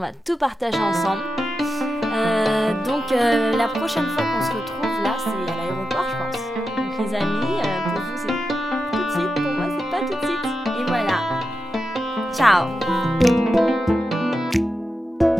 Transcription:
0.73 1.81 D3 loud
0.73 1.04 E4 loud
0.94 2.02 F3 medium
1.05 1.36 D4 medium
1.38 1.80 C4 medium
1.38 1.58 F4 medium
1.59 2.00 D4 medium
1.59 2.67 D4 medium
1.81 2.89 C4 medium
2.02 3.10 A3 medium
2.02 2.43 D4 medium
2.24 2.66 F3 medium
2.46 3.54 D3 loud
2.46 2.86 D4 loud
2.67 3.75 F3 medium
2.89 3.19 C4 medium
3.10 3.52 C4 medium
3.21 3.31 D4 medium
3.32 3.52 D4 medium
3.32 4.18 D4 medium
3.53 3.74 C4 medium
3.53 4.18 C4 medium
3.75 4.18 A3 medium
3.75 3.95 D4 medium
3.96 4.18 F3 medium
3.96 4.17 D4 medium
4.18 5.26 A2 medium
4.18 4.49 E4 loud
4.40 5.48 C3 medium
4.51 4.81 C4 medium
4.83 5.25 A3 medium
4.83 5.03 E4 medium
5.04 6.12 C4 medium
5.04 5.45 C4 medium
5.26 6.34 A3 medium
5.48 6.56 E3 medium
5.48 5.88 C4 medium
5.69 6.11 C3 medium
5.91 6.31 C4 loud
6.12 7.20 C3 medium
6.34 6.64 A#3 medium
6.55 6.98 A3 medium
6.67 7.17 C4 medium
6.77 7.64 C4 loud
6.99 7.64 A3 medium
7.20 7.64 E3 medium
7.20 7.41 D4 medium
7.42 7.64 C3 medium
7.42 7.62 E4 medium
7.63 8.71 D3 loud
7.63 7.94 E4 loud
7.85 8.93 F3 medium
7.96 8.26 D4 medium
8.28 8.70 C4 medium
8.28 8.49 F4 medium
8.50 8.90 D4 medium
8.50 9.58 D4 medium
8.71 9.79 C4 medium
8.93 10.01 A3 medium
8.93 9.34 D4 medium
9.15 9.57 F3 medium
9.36 10.44 D3 loud
9.36 9.77 D4 loud
9.58 10.66 F3 medium
9.79 10.10 C4 medium
10.01 10.43 C4 medium
10.12 10.21 D4 medium
10.22 10.43 D4 medium
10.22 11.09 D4 medium
10.43 10.64 C4 medium
10.43 11.09 C4 medium
10.65 11.09 A3 medium
10.65 10.86 D4 medium
10.87 11.09 F3 medium
10.87 11.08 D4 medium
11.09 12.17 A2 medium
11.09 11.39 E4 loud
11.30 12.38 C3 medium
11.41 11.72 C4 medium
11.74 12.16 A3 medium
11.74 11.94 E4 medium
11.95 13.03 C4 loud
11.95 12.36 C4 medium
12.17 13.25 A3 medium
12.38 13.46 E3 medium
12.38 12.79 C4 medium
12.60 13.02 C3 medium
12.81 13.22 C4 loud
13.03 14.11 C3 medium
13.25 13.55 A#3 medium
13.46 13.88 A3 medium
13.57 14.08 C4 medium
13.68 14.52 C4 loud
13.89 14.52 A3 medium
14.11 14.52 E3 medium
14.11 14.31 D4 medium
14.33 14.52 C3 medium
14.33 14.52 E4 medium

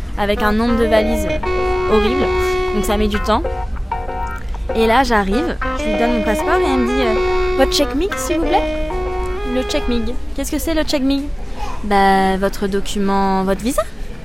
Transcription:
0.37 0.51 B3 medium
0.68 0.85 C4 medium
0.83 1.29 D#4 loud
0.96 1.13 C4 medium
0.96 1.14 F#4 medium
0.96 1.14 A#4 medium
1.28 1.36 D#4 medium
1.28 muted clean electric guitar stroke soft
1.43 1.57 C4 soft
1.43 1.56 F#4 medium
1.43 1.93 F#4 loud
1.43 1.56 A#4 medium
1.58 1.87 C4 medium
1.58 1.88 F#4 loud
1.58 1.88 A#4 loud
1.90 2.09 G#4 loud
1.90 muted clean electric guitar stroke soft
2.06 3.15 F#4 loud
2.06 muted clean electric guitar stroke soft
2.22 2.50 C4 medium
2.22 2.50 F#4 loud
2.22 2.51 A#4 loud
2.52 muted clean electric guitar stroke soft
2.68 muted clean electric guitar stroke medium
2.83 muted clean electric guitar stroke soft
3.14 3.27 C4 medium
3.14 3.27 F#4 medium
3.14 3.28 C5 medium
3.29 muted clean electric guitar stroke soft
3.44 3.61 C4 medium
3.44 3.62 F#4 medium
3.44 3.62 A#4 medium
3.76 muted clean electric guitar stroke soft
3.92 4.05 C4 medium
3.92 4.05 F#4 medium
3.92 4.04 A#4 medium
4.08 4.36 C4 medium
4.08 4.36 F#4 loud
4.08 4.37 A#4 loud
4.38 muted clean electric guitar stroke soft
4.54 muted clean electric guitar stroke soft
4.69 4.98 C4 medium
4.69 4.98 F#4 medium
4.69 4.99 A#4 medium
5.01 muted clean electric guitar stroke soft
5.17 muted clean electric guitar stroke soft
5.31 5.46 B3 medium
5.31 muted clean electric guitar stroke soft
5.62 5.75 C4 medium
5.62 5.78 C4 medium
5.62 5.75 F#4 medium
5.62 5.76 C5 medium
5.77 6.22 D#4 loud
5.77 muted clean electric guitar stroke soft
5.94 6.10 C4 medium
5.94 6.10 F#4 medium
5.94 6.10 A#4 medium
6.24 6.44 D#4 loud
6.24 muted clean electric guitar stroke soft
6.39 6.53 C4 medium
6.39 6.53 F#4 medium
6.39 6.90 F#4 medium
6.39 6.53 A#4 medium
6.55 6.84 C4 medium
6.55 6.84 F#4 medium
6.55 6.85 A#4 loud
6.86 7.05 G#4 loud
6.86 muted clean electric guitar stroke soft
7.02 7.81 F#4 loud
7.02 muted clean electric guitar stroke soft
7.16 7.46 C4 medium
7.16 7.46 F#4 medium
7.16 7.47 A#4 loud
7.49 muted clean electric guitar stroke soft
7.65 muted clean electric guitar stroke medium
7.80 7.93 B3 medium
7.80 muted clean electric guitar stroke soft
8.09 8.25 C4 medium
8.09 8.15 D#4 medium
8.09 8.25 F#4 medium
8.13 8.28 C4 medium
8.13 8.26 C5 medium
8.27 8.36 D#4 medium
8.27 muted clean electric guitar stroke medium
8.43 8.63 C4 medium
8.43 8.92 D#4 loud
8.43 8.64 F#4 medium
8.43 8.64 A#4 medium
8.74 muted clean electric guitar stroke soft
8.90 9.04 C4 soft
8.90 9.40 F#4 loud
8.90 9.03 F#4 medium
8.90 9.03 A#4 medium
9.05 9.34 C4 medium
9.05 9.35 F#4 loud
9.05 9.35 A#4 loud
9.38 10.63 G#4 loud
9.38 muted clean electric guitar stroke soft
9.53 muted clean electric guitar stroke soft
9.69 9.81 B3 medium
9.69 9.81 F4 medium
9.69 9.82 A4 medium
9.81 9.97 C4 medium
9.81 9.97 F#4 medium
9.81 9.98 A#4 medium
9.99 muted clean electric guitar stroke soft
10.15 muted clean electric guitar stroke soft
10.31 muted clean electric guitar stroke soft
10.62 10.75 C4 medium
10.62 10.75 F#4 medium
10.62 10.76 C5 medium

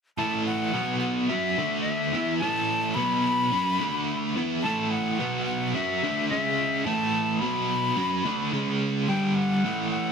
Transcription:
0.17 0.73 A2 medium
0.17 0.73 E3 medium
0.17 0.73 A3 loud
0.17 0.43 A5 medium
0.46 0.97 F#5 medium
0.74 1.28 B2 medium
0.74 1.29 F#3 medium
0.74 1.29 B3 loud
1.00 1.26 F#5 medium
1.27 1.56 F#3 medium
1.27 1.56 C#4 medium
1.27 1.57 F#4 medium
1.27 1.80 E5 medium
1.58 2.12 D3 medium
1.58 2.13 A3 medium
1.58 2.13 D4 medium
1.81 2.34 E5 medium
2.13 2.40 E3 medium
2.13 2.40 B3 medium
2.13 2.40 E4 loud
2.38 2.96 A5 loud
2.42 2.96 A2 medium
2.42 2.96 E3 medium
2.42 2.96 A3 loud
2.94 3.51 B2 medium
2.94 3.51 F#3 medium
2.94 3.52 B3 medium
2.94 4.34 B5 medium
3.52 3.79 F#3 medium
3.52 3.79 C#4 loud
3.52 3.79 F#4 medium
3.81 4.35 D3 medium
3.81 4.35 A3 medium
3.81 4.35 D4 medium
4.36 4.63 E3 medium
4.36 4.63 B3 loud
4.36 4.63 E4 loud
4.63 5.18 A2 loud
4.63 5.19 E3 medium
4.63 5.19 A3 loud
4.63 4.92 A5 loud
4.91 5.45 F#5 medium
5.19 5.74 B2 medium
5.19 5.73 F#3 medium
5.19 5.74 B3 loud
5.46 5.76 F#5 medium
5.74 6.01 F#3 medium
5.74 6.02 C#4 medium
5.74 6.02 F#4 medium
5.74 6.28 E5 medium
6.03 6.29 D3 medium
6.03 6.30 A3 medium
6.03 6.30 D4 loud
6.29 6.85 C#3 medium
6.29 6.85 G#3 medium
6.29 6.85 C#4 medium
6.29 6.86 E5 medium
6.85 7.40 A2 medium
6.85 7.40 E3 medium
6.85 7.41 A3 loud
6.85 7.41 A5 medium
7.39 7.96 B2 medium
7.39 7.96 F#3 medium
7.39 7.96 B3 loud
7.39 8.79 B5 medium
7.97 8.24 F#3 medium
7.97 8.24 C#4 medium
7.97 8.24 F#4 medium
8.25 8.51 D3 medium
8.25 8.52 A3 medium
8.25 8.52 D4 medium
8.53 9.07 C#3 medium
8.53 9.07 G#3 medium
8.53 9.07 C#4 medium
9.08 9.62 G2 medium
9.08 9.63 D3 medium
9.08 9.63 G3 medium
9.08 9.36 G5 medium
9.35 9.90 F#5 medium
9.64 10.11 A2 medium
9.64 10.11 E3 medium
9.64 10.11 A3 medium
9.91 10.11 F#5 medium

